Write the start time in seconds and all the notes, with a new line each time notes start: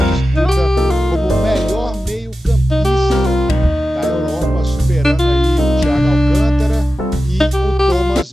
Already playing: F2
0.00 G3 C4 F4 A#4
0.12 C2
0.36 D#4
0.45 F#4 G4
0.52 closed hi-hat
0.76 F3 A#3 D#4 A4, open hi-hat
0.90 F4, open hi-hat
1.16 D#4
1.29 G1 A3 G4 C5 D5, open hi-hat
1.55 snare
1.68 closed hi-hat
1.94 open hi-hat
2.06 A#1, closed hi-hat
2.33 open hi-hat
2.45 C2, open hi-hat
2.71 D#4
2.85 G4, closed hi-hat
3.10 G3 C4 F4 A#4, snare
3.24 F4, open hi-hat
3.49 B1 D#4, kick, ride
3.63 D#2
4.02 F3 A#3 D#4 A4, closed hi-hat
4.28 open hi-hat
4.41 B1 A3 D4 G4 C5, closed hi-hat
4.67 open hi-hat
4.79 C2, open hi-hat
5.05 D4
5.19 F4, closed hi-hat
5.44 open hi-hat
5.57 G3 C4 D#4 F4 A4, open hi-hat
5.82 D4, kick, ride
5.95 C2
6.35 closed hi-hat
6.60 open hi-hat
6.73 open hi-hat
6.98 G3 C4 F4 A4, muted upright bass stroke
7.12 C2, open hi-hat
7.41 D#4
7.51 G4, closed hi-hat
7.79 G4
7.90 F4, open hi-hat
8.16 G3 C4 F4 A4, snare, ride